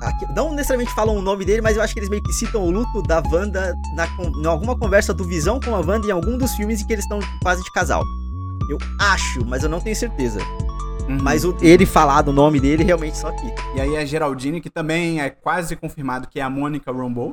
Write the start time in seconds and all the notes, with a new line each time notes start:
0.07 F#1 G#5, kick
0.67 A5
0.86 B5, clap
1.06 F#1, kick
1.16 C#6
1.26 D6
1.46 F#1
1.66 F#1 C#6, kick
1.95 C#2
2.25 F#1 D6, kick
2.45 E6, clap
2.65 F#1
2.75 C#6
2.84 A5
3.05 F#1, kick
3.25 C#2 G#5, kick, closed hi-hat
3.45 closed hi-hat
3.64 closed hi-hat
3.84 A5, closed hi-hat
4.04 B5, clap, closed hi-hat
4.24 C#2, kick, closed hi-hat
4.34 C#6
4.44 D6, closed hi-hat
4.64 C#2, closed hi-hat
4.83 C#2 C#6, kick, closed hi-hat
5.03 closed hi-hat
5.13 E2
5.23 closed hi-hat
5.28 C#2
5.43 C#2 D6, kick, closed hi-hat
5.63 E6, clap, closed hi-hat
5.83 C#2, closed hi-hat
5.93 C#6
6.03 D6, closed hi-hat
6.23 C#2 E6, kick, closed hi-hat
6.42 B1 G#5, kick, closed hi-hat
6.62 closed hi-hat
6.82 closed hi-hat
7.02 A5, closed hi-hat
7.22 B5, clap, closed hi-hat
7.42 B1, kick, closed hi-hat
7.52 C#6
7.61 D6, closed hi-hat
7.82 B1, closed hi-hat
8.01 B1 C#6, kick
8.31 F#2
8.61 B1 D6, kick
8.81 E6, clap
9.01 B1
9.11 D6
9.21 B5
9.40 B1, kick
9.60 F#1 F#3 E4 A4 G#5, kick, closed hi-hat
9.80 closed hi-hat
10.00 closed hi-hat
10.20 A5, closed hi-hat
10.40 B5, clap, closed hi-hat
10.60 F#1, kick, closed hi-hat
10.69 C#6
10.80 D6, closed hi-hat
10.99 F#1, closed hi-hat
11.19 F#1 C#6, kick, closed hi-hat
11.39 closed hi-hat
11.49 A1
11.59 closed hi-hat
11.64 F#1
11.79 F#1 D6, kick, closed hi-hat
11.99 E6, clap, closed hi-hat
12.19 F#1, closed hi-hat
12.28 C#6
12.38 D6, closed hi-hat
12.58 F#1 E6, kick, closed hi-hat
12.78 F#1 G#5, kick, closed hi-hat
12.98 closed hi-hat
13.18 closed hi-hat
13.38 A5, closed hi-hat
13.58 B5, clap, closed hi-hat
13.78 F#1, kick, closed hi-hat
13.88 C#6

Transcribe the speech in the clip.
Não necessariamente falam o nome dele, mas eu acho que eles meio que citam o luto da Wanda na, em alguma conversa do Visão com a Wanda em algum dos filmes em que eles estão quase de casal. Eu acho, mas eu não tenho certeza. Uhum, Mas o, uhum. ele falar do nome dele realmente só aqui. E aí a Geraldine, que também é quase confirmado que é a Mônica Rambeau.